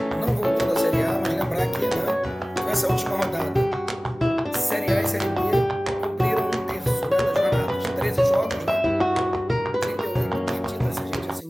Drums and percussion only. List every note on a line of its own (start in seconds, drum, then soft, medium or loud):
0.11 cajon bass medium
0.11 cajon slap soft
0.28 cajon bass loud
0.60 cajon bass medium
0.60 cajon slap medium
0.60 clap medium
0.93 cajon bass medium
1.25 cajon slap medium
1.25 clap medium
1.43 cajon bass medium
1.59 cajon bass medium
1.91 cajon slap medium
1.91 clap medium
2.25 cajon bass medium
2.25 cajon slap soft
2.57 cajon slap medium
2.57 clap medium
2.73 cajon bass medium
2.89 cajon bass medium
3.22 cajon slap medium
3.22 clap medium
3.56 cajon bass medium
3.88 cajon slap medium
3.88 clap medium
4.05 cajon bass medium
4.21 cajon bass medium
4.54 cajon slap medium
4.54 clap medium
4.88 cajon bass medium
5.20 cajon slap medium
5.20 clap medium
5.38 cajon bass medium
5.38 cajon slap soft
5.54 cajon bass medium
5.87 cajon bass medium
5.87 cajon slap loud
5.87 clap medium
6.20 cajon bass medium
6.53 cajon slap medium
6.53 clap medium
6.69 cajon bass medium
6.69 cajon slap soft
6.86 cajon bass medium
7.19 cajon bass medium
7.19 cajon slap loud
7.19 clap medium
7.52 cajon bass medium
7.85 cajon slap loud
7.85 clap medium
8.02 cajon bass medium
8.18 cajon bass medium
8.51 cajon bass medium
8.51 cajon slap loud
8.51 clap medium
8.84 cajon bass medium
8.84 cajon slap soft
9.17 cajon slap loud
9.17 clap medium
9.34 cajon bass medium
9.34 cajon slap soft
9.50 cajon bass medium
9.82 cajon slap medium
9.82 clap medium
10.15 cajon bass medium
10.48 cajon slap medium
10.48 clap medium
10.64 cajon bass medium
10.64 cajon slap soft
10.80 cajon bass medium
11.13 cajon bass medium
11.13 cajon slap medium
11.13 clap medium